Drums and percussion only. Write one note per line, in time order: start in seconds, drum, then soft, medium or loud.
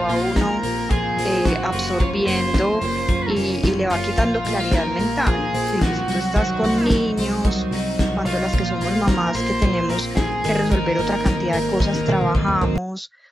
0.09 open hi-hat medium
0.36 kick loud
0.36 snare loud
0.36 closed hi-hat medium
0.63 open hi-hat medium
0.91 kick loud
0.91 closed hi-hat medium
1.19 open hi-hat medium
1.45 kick medium
1.45 snare loud
1.45 closed hi-hat medium
1.72 open hi-hat medium
2.00 kick loud
2.00 closed hi-hat medium
2.28 open hi-hat medium
2.54 kick loud
2.54 snare loud
2.54 closed hi-hat medium
2.81 open hi-hat medium
3.09 kick loud
3.09 closed hi-hat medium
3.36 open hi-hat medium
3.63 kick medium
3.63 snare loud
3.63 closed hi-hat medium
3.90 open hi-hat medium
4.17 kick loud
4.17 closed hi-hat medium
4.45 open hi-hat medium
4.71 kick loud
4.71 snare loud
4.71 closed hi-hat medium
4.99 open hi-hat medium
5.27 kick loud
5.27 closed hi-hat medium
5.54 open hi-hat medium
5.81 kick medium
5.81 snare loud
5.81 closed hi-hat medium
6.08 open hi-hat medium
6.36 kick loud
6.36 closed hi-hat medium
6.64 open hi-hat medium
6.90 kick loud
6.90 snare loud
6.90 closed hi-hat medium
7.17 open hi-hat medium
7.45 kick loud
7.45 closed hi-hat medium
7.72 open hi-hat medium
7.99 kick medium
7.99 snare loud
7.99 closed hi-hat medium
8.26 open hi-hat medium
8.53 kick loud
8.53 closed hi-hat medium
8.81 open hi-hat medium
9.07 kick loud
9.07 snare loud
9.07 closed hi-hat medium
9.35 open hi-hat medium
9.62 kick loud
9.62 closed hi-hat medium
9.90 open hi-hat medium
10.17 kick medium
10.17 snare loud
10.17 closed hi-hat medium
10.44 open hi-hat medium
10.72 kick loud
10.72 closed hi-hat medium
10.99 open hi-hat medium
11.26 kick loud
11.26 snare loud
11.26 closed hi-hat medium
11.53 open hi-hat medium
11.80 kick loud
11.80 snare medium
11.94 snare soft
12.08 high tom medium
12.21 high tom medium
12.35 kick loud
12.35 mid tom medium
12.48 mid tom medium
12.61 floor tom medium